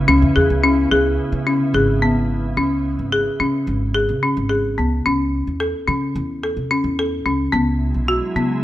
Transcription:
0.00 2.53 C#3 medium
0.00 2.53 B3 medium
0.00 2.53 E4 medium
0.08 0.21 C#2 loud
0.08 0.31 C#4 medium
0.22 0.35 E2 medium
0.36 0.49 E2 medium
0.36 0.58 G#4 medium
0.50 0.87 C#2 medium
0.64 0.86 C#4 medium
0.91 1.16 C#2 medium
0.91 1.37 G#4 medium
1.32 1.57 C#3 medium
1.47 1.69 C#4 medium
1.74 2.53 G#1 medium
1.74 1.97 G#4 medium
2.02 2.47 B3 medium
2.57 2.94 C#2 medium
2.57 3.02 C#4 medium
2.99 3.24 G#1 medium
3.12 3.35 G#4 medium
3.40 3.65 C#3 medium
3.40 3.85 C#4 medium
3.67 4.10 G#1 medium
3.94 4.17 G#4 medium
4.09 4.34 C#3 medium
4.23 4.45 C#4 medium
4.37 4.74 G#1 medium
4.49 4.72 G#4 medium
4.78 5.03 C#2 medium
4.78 5.01 B3 medium
5.06 5.43 C#2 medium
5.06 5.51 C#4 medium
5.47 5.72 E2 medium
5.60 5.83 A4 medium
5.88 6.13 C#3 medium
5.88 6.33 C#4 medium
6.15 6.58 E2 medium
6.43 6.66 A4 medium
6.57 6.82 C#3 medium
6.71 6.94 C#4 medium
6.84 7.22 E2 medium
6.99 7.22 A4 medium
7.26 7.51 C#2 medium
7.26 7.49 C#4 medium
7.52 7.91 C#2 medium
7.52 8.63 F#3 medium
7.52 8.63 G#3 medium
7.52 7.98 B3 medium
7.52 8.63 E4 medium
7.94 8.20 B1 medium
8.08 8.31 F#4 medium
8.36 8.61 C#3 medium
8.36 8.63 B3 medium

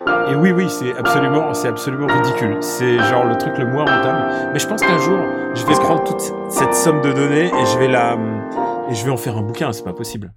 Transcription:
0.00 0.12 F2 soft
0.00 0.07 F3 soft
0.00 0.12 C4 soft
0.00 0.12 A4 soft
0.06 1.01 A#1 soft
0.06 1.03 F3 soft
0.06 1.04 D4 soft
0.06 1.04 A#4 soft
0.06 1.03 F5 medium
0.06 1.03 D6 medium
0.06 1.04 F6 medium
1.03 2.05 A#1 medium
1.03 2.06 F3 soft
1.03 2.07 D4 soft
1.03 2.08 A#4 soft
1.03 2.06 F5 medium
1.03 2.06 D6 medium
1.03 2.08 F6 medium
2.06 2.96 A#1 medium
2.06 2.97 F3 soft
2.06 2.98 D4 soft
2.06 2.98 A#4 soft
2.06 2.97 A#5 medium
2.06 2.97 F6 medium
2.06 3.00 A#6 medium
2.97 3.84 A#1 medium
2.97 3.85 E3 soft
2.97 3.86 C4 soft
2.97 3.87 G4 soft
2.97 3.85 G5 medium
2.97 3.85 E6 medium
2.97 3.85 G6 medium
3.86 4.79 A#1 medium
3.86 4.80 E3 soft
3.86 4.81 C4 soft
3.86 4.81 G4 soft
3.86 4.80 G5 medium
3.86 4.80 E6 medium
3.86 4.81 G6 loud
4.81 5.66 A#1 medium
4.81 5.67 E3 medium
4.81 5.67 C4 soft
4.81 5.68 G4 soft
4.81 5.66 C6 medium
4.81 5.66 G6 medium
4.81 5.70 C7 loud
5.66 6.54 E2 soft
5.66 6.55 G3 soft
5.66 6.56 A#3 soft
5.66 6.56 G4 soft
5.66 6.55 C5 medium
5.66 6.55 G5 medium
5.66 6.58 C6 medium
6.55 7.50 F2 medium
6.55 7.51 F3 soft
6.55 7.51 A#3 soft
6.55 7.52 A#4 soft
6.55 7.50 D5 medium
6.55 7.50 A#5 medium
6.55 7.54 D6 medium
7.51 8.54 F2 soft
7.51 8.55 D#3 soft
7.51 8.55 A3 soft
7.51 8.56 G4 soft
7.51 8.54 C5 medium
7.51 8.55 A5 medium
7.51 8.58 C6 medium
8.55 10.15 A#2 soft
8.55 10.15 D3 soft
8.55 10.15 A#3 soft
8.55 10.15 F4 soft
8.55 10.15 A#4 soft
8.55 10.15 F5 soft
8.55 10.15 A#5 soft

